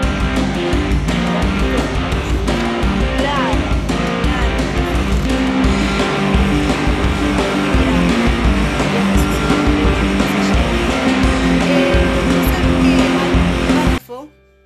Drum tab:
CC |----------------|----------------|----------------|----------------|
RD |x-x-x-x-x-x-x-x-|x-x-x-x-x-x-x-x-|x-x-x-x-x-x-x-x-|x-x-x-x-x-x-x-x-|
HH |----------------|----------------|----------------|----------------|
SD |----o--o----o---|----o-------o---|----o--o----o---|----o-------o---|
BD |o-o-----o-o-----|o-o---o-o-o-----|o-o-----o-o-----|o-o---o-o-o-----|

CC |x---------------|----------------|----------------|----------------|
RD |----------------|----------------|----------------|----------------|
HH |--o-o-o-o-o-o-o-|o-o-o-o-o-o-o-o-|o-o-o-o-o-o-o-o-|o-o-o-o-o-o-----|
SD |----o------oo---|-o--o-------o---|-o--o------oo---|-o--o-------o-o-|
BD |o-------o-----o-|o-------o-----o-|o-------o-----o-|o-------o-------|

CC |x---------------|----------------|
RD |----------------|----------------|
HH |--o-o-o-o-o-o-o-|o-o-o-o-o-o-o-o-|
SD |-o--o-------o---|----o------oo---|
BD |o-------o-----o-|o-------o-----o-|